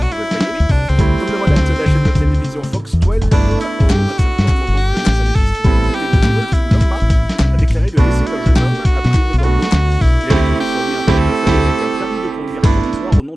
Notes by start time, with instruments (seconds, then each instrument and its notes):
Already playing: grand piano F#3 A3 B3 D4
0.02 tenor saxophone F#4, closed hi-hat
0.12 tenor saxophone E4, closed hi-hat
0.31 snare, closed hi-hat
0.41 snare, closed hi-hat
0.60 fingered electric bass D2, closed hi-hat
0.69 fingered electric bass C2, tenor saxophone D4, kick, closed hi-hat
0.89 fingered electric bass C#2, tenor saxophone C4, closed hi-hat
0.98 fingered electric bass D2, grand piano G3 A3 C4 E4, kick, closed hi-hat
1.18 closed hi-hat
1.28 muted fingered electric bass stroke, closed hi-hat
1.47 fingered electric bass D3, kick, closed hi-hat
1.56 fingered electric bass D2, snare, closed hi-hat
1.76 closed hi-hat
1.86 fingered electric bass D3, kick, closed hi-hat
2.05 kick, snare, closed hi-hat
2.15 fingered electric bass D2, kick, closed hi-hat, high tom
2.34 closed hi-hat
2.44 closed hi-hat, mid tom
2.63 closed hi-hat, mid tom
2.73 closed hi-hat, mid tom
2.93 fingered electric bass E2, closed hi-hat
3.02 fingered electric bass F1, closed hi-hat, floor tom
3.22 fingered electric bass F#1, closed hi-hat, floor tom
3.31 fingered electric bass G1, grand piano A3 B3 D4 E4, tenor saxophone D4, kick, closed hi-hat, crash
3.51 closed hi-hat
3.61 tenor saxophone E4, closed hi-hat
3.80 fingered electric bass G1, kick, closed hi-hat
3.90 fingered electric bass G2, tenor saxophone G4, snare, clap, closed hi-hat
4.09 closed hi-hat
4.18 tenor saxophone F#4, muted fingered electric bass stroke, kick, closed hi-hat
4.38 fingered electric bass G2, snare, closed hi-hat
4.48 muted fingered electric bass stroke, kick, clap, closed hi-hat
4.67 fingered electric bass G1, closed hi-hat
4.77 tenor saxophone G4, closed hi-hat
4.97 snare, closed hi-hat
5.06 fingered electric bass A1, snare, clap, closed hi-hat
5.26 closed hi-hat
5.35 fingered electric bass G1, tenor saxophone A4, kick, open hi-hat
5.55 closed hi-hat
5.64 fingered electric bass A1, grand piano G3 B3 C4 E4, kick, closed hi-hat
5.84 closed hi-hat
5.94 tenor saxophone G4, closed hi-hat
6.13 fingered electric bass A1, kick, closed hi-hat
6.23 fingered electric bass A2, snare, clap, closed hi-hat
6.42 closed hi-hat
6.52 tenor saxophone E4, muted fingered electric bass stroke, kick, closed hi-hat
6.71 fingered electric bass A2, kick, snare, closed hi-hat
6.81 muted fingered electric bass stroke, kick, clap, closed hi-hat
7.00 fingered electric bass A1, closed hi-hat
7.10 kick, closed hi-hat
7.29 snare, closed hi-hat
7.39 fingered electric bass C2, snare, clap, closed hi-hat
7.59 kick, closed hi-hat
7.68 fingered electric bass A1, open hi-hat
7.88 closed hi-hat
7.97 fingered electric bass B1, grand piano A3 B3 D4 F#4, tenor saxophone D4, kick, closed hi-hat
8.17 closed hi-hat
8.27 tenor saxophone E4, closed hi-hat
8.46 fingered electric bass B1, kick, closed hi-hat
8.56 fingered electric bass B2, tenor saxophone G4, snare, clap, closed hi-hat
8.75 closed hi-hat
8.85 tenor saxophone F#4, muted fingered electric bass stroke, kick, closed hi-hat
9.04 fingered electric bass B2, snare, closed hi-hat
9.14 muted fingered electric bass stroke, kick, clap, closed hi-hat
9.33 fingered electric bass B1, closed hi-hat
9.39 tenor saxophone F4
9.43 grand piano A3 B3 D4 F#4, tenor saxophone F#4, closed hi-hat
9.62 snare, closed hi-hat
9.72 fingered electric bass D2, snare, clap, closed hi-hat
9.92 closed hi-hat
10.01 fingered electric bass B1, tenor saxophone E4, kick, open hi-hat
10.21 closed hi-hat
10.30 fingered electric bass D2, grand piano A3 C4 E4 G4, kick, snare, crash
10.60 tenor saxophone G4
11.07 fingered electric bass D2, grand piano A3 C4 E4 G4, kick, snare
11.18 tenor saxophone A4
11.46 fingered electric bass D2, grand piano A3 C4 E4 G4, kick, snare, crash
12.63 fingered electric bass G1, grand piano A3 B3 D4 E4, kick, closed hi-hat, crash, tambourine
12.83 closed hi-hat
12.93 muted fingered electric bass stroke, closed hi-hat
13.12 fingered electric bass G2, kick, closed hi-hat